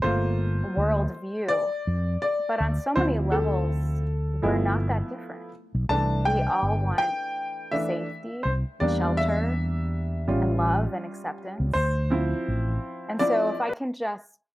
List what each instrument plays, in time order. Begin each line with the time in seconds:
0.02 fretless electric bass G1, grand piano A3 A#3 F4 C5
0.77 fretless electric bass D2
1.48 grand piano D5
1.87 fretless electric bass F2
2.22 grand piano D5
2.60 fretless electric bass D2
2.96 fretless electric bass D2, grand piano F3 C4 E4 C5
3.32 grand piano A4
4.42 fretless electric bass G1, grand piano F3 A3 B3 E4
5.75 fretless electric bass B1
5.89 fretless electric bass C2, grand piano E3 A3 D4 A5
6.25 grand piano G5
6.63 fretless electric bass G1
6.98 grand piano G5
7.71 grand piano E3 A3 D4 E5
8.43 fretless electric bass C2, grand piano C5
8.80 fretless electric bass E2, grand piano G3 A#3 D4 D5
9.17 grand piano E5
10.28 fretless electric bass A1, grand piano G3 C#4 F4
11.60 fretless electric bass C#2
11.73 fretless electric bass D2, grand piano C5
12.10 grand piano F3 C4 E4
12.48 fretless electric bass A1
13.19 grand piano F3 C4 E4 D5
13.69 grand piano B4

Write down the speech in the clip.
worldview. But on so many levels, we're not that different. We all want safety and shelter and love and acceptance. And so, if I can just